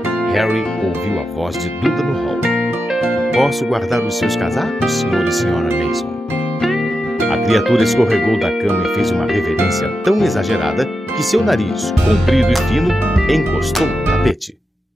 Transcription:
<<
  \new Staff \with { instrumentName = "Mandolin" } { \time 4/4 \key f \mixolydian \tempo 4 = 101 f''8 r16 d''16 r8 c''8 r8 c''8. r8. | f''8 d''8 f''8 f''16 r8. d''8. r8. | ees''8 r16 d''16 r8 c''8 r8 c''8. r8. | f''8 ees''8 f''8 f''16 r8. ees''8. r8. |
f''8 r16 d''16 r8 c''8 r8 c''8. r8. | ees''16 r8 f''16 d''16 r8 ees''8 r16 ees''16 r16 d''16 r16 ees''16 r16 | }
  \new Staff \with { instrumentName = "Electric slide guitar" } { \time 4/4 \key f \mixolydian f'8 a'4. r4 f'4 | bes'8. c''8. bes'4. a'4 | g'8 f'4. r4 g'4 | bes'8. c''16 bes'8 g'8 bes'8. bes'8. g'8 |
a'2. r4 | r8 c''8 a'8 a'8 g'4 a'8 a'8 | }
  \new Staff \with { instrumentName = "Steel-string acoustic guitar" } { \time 4/4 \key f \mixolydian <bes, f a c' f'>8 <f a c' f'>8 <bes, f a c' f'>16 <a c' f'>16 <f a c' f'>16 <a c' f'>8. <f a c' f'>8 <bes, f a c' f'>8 <f a c' f'>16 <a c' f'>16 | <bes, f bes d' f'>8 <f bes d' f'>8 <bes, f bes d' f'>16 <bes d' f'>16 <f bes d' f'>16 <bes d' f'>8. <f bes d' f'>8 <bes, f bes d' f'>8 <ees bes c' g'>16 <bes c' g'>16 | <bes, ees bes c' g'>8 <ees bes c' g'>8 <bes, ees bes c' g'>16 <bes c' g'>16 <ees bes c' g'>16 <bes c' g'>8. <ees bes c' g'>8 <bes, ees bes c' g'>8 <ees bes c' g'>16 <bes c' g'>16 | <bes, g bes ees' f'>8 <g bes ees' f'>8 <bes, g bes ees' f'>16 <bes ees' f'>16 <g bes ees' f'>16 <bes ees' f'>8. <g bes ees' f'>8 <bes, g bes ees' f'>8 <g bes ees' f'>16 <bes ees' f'>16 |
<f, c g a c' f'>8 <g a c' f'>8 <f, c g a c' f'>16 <g a c' f'>16 <g a c' f'>16 <g a c' f'>8. <g a c' f'>8 <f, c g a c' f'>8 <g a c' f'>16 <g a c' f'>16 | <f, c ees a c' f'>8 <ees a c' f'>8 <f, c ees a c' f'>8 <ees a c' f'>16 <ees a c' f'>8 <ees a c' f'>8 <ees a c' f'>16 <f, c ees a c' f'>8 <ees a c' f'>16 <ees a c' f'>16 | }
  \new Staff \with { instrumentName = "Upright bass" } { \clef bass \time 4/4 \key f \mixolydian r1 | r1 | r1 | r1 |
r1 | f,,4. g,,4 f,,4 g,,8 | }
  \new DrumStaff \with { instrumentName = "Drums" } \drummode { \time 4/4 r4 r4 r4 r4 | r4 r4 r4 r4 | r4 r4 r4 r4 | r4 r4 r4 r4 |
r4 r4 r4 r4 | <cymc bd>4 hc4 bd4 hc4 | }
>>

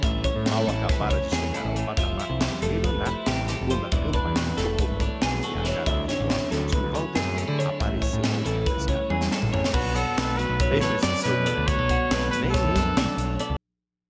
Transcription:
<<
  \new Staff \with { instrumentName = "Clean electric guitar" } { \time 9/8 \key b \dorian \tempo 4. = 93 e''8 cis''4 a'8 b'8 cis''8 gis'8 a'8 cis''8 | e''8 c''4 a'8 b'8 c''8 g'8 a'8 c''8 | d''8 b'4 a'8 b'8 cis''8 gis'8 a'8 cis''8 | e''8 cis''4 a'8 b'8 cis''8 gis'8 a'8 cis''8 |
e''8 cis''4 a'8 b'8 cis''8 gis'8 a'8 cis''8 | b'8 fis'8 b'4 cis''8 b'8 d''8 cis''8 d''8 | b'8 fis'8 b'4 cis''8 b'8 d''8 cis''8 d''8 | }
  \new Staff \with { instrumentName = "Trumpet" } { \time 9/8 \key b \dorian r1 r8 | r1 r8 | r1 r8 | r1 r8 |
r1 r8 | fis'8 a'4 b'4 cis''8 d''8 b'4 | cis''4. b'8 a'2 r8 | }
  \new Staff \with { instrumentName = "Clean electric guitar" } { \time 9/8 \key b \dorian << { r8 cis'8 cis'16 e'4~ e'16 cis'4 e'4 | r8 e'8 g'4. e'4 g'4 | r8 d'8 fis'4. d'4 fis'4~ | fis'8 cis'8 e'4. cis'4 cis'16 e'8. |
r8 cis'8 cis'16 e'4~ e'16 cis'2 | d'8 d'8 a4. a'4. a'8 | fis'16 a'16 d'8 a4. d'4. a'8 | } \\ { a,4. e4. a,4 a,8 | f4. a4. c4 f8 | e4. a4. b,4 e8 | d4. fis4. a,4 d8 |
a,4. e4. fis,8 gis,8 a,8 | b,4. fis4. fis,4 b,8 | b,4. fis4. fis,4 b,8 | } >> }
  \new Staff \with { instrumentName = "Picked electric bass" } { \clef bass \time 9/8 \key b \dorian a,,8. a,8. a,,8 r16 cis,8 r16 e,8 r16 a,,8 r16 | f,,8 r16 c,8 r16 f,,8. f,,8 r16 a,,8. f,,8 r16 | e,,8. e,8. e,,8 r16 gis,,8 r16 b,,8 r16 e,,8 r16 | d,8 r16 a,,8 r16 d,8. d,8 r16 fis,8. d8 r16 |
a,,8. a,8. a,,8 r16 cis,8 r16 e,8 r16 a,,8 r16 | b,,16 b,,8 r16 b,,8. b,,8 a,,8 r16 fis,16 r16 b,8. d,16~ | d,16 b,,8 r16 b,,8 r16 b,,8 fis,8. b,,16 r16 b,,8 r16 cis,16 | }
  \new DrumStaff \with { instrumentName = "Drums" } \drummode { \time 9/8 <hh bd>8 <hh bd>8 <hh sn>8 hh8 <hh bd sn>8 <hh bd>8 <hh sn>8 hh8 hh8 | <hh bd>8 hh8 <hh sn>8 hh8 <hh bd>8 hh8 <hh sn>8 <hh sn>8 hh8 | <hh bd>8 <hh bd>8 <hh sn>8 <hh sn>8 <hh bd>8 <hh bd>8 <hh sn>8 hh8 <hh sn>8 | <hh bd>8 <hh sn>8 <hh sn>8 <hh sn>8 <hh bd>8 hh8 <hh sn>8 hh8 hh8 |
<hh bd>8 <hh bd>8 <hh sn>8 hh8 <hh bd>8 <hh bd>8 tommh16 sn16 sn16 toml16 tomfh16 sn16 | <cymc bd>8 hh8 <hh sn>8 hh8 <hh bd>8 <hh sn>8 <hh sn>8 <hh sn>8 hh8 | <hh bd>8 <hh bd>8 <hh sn>8 hh8 <hh bd sn>8 <hh bd sn>8 <hh sn>8 hh8 hh8 | }
>>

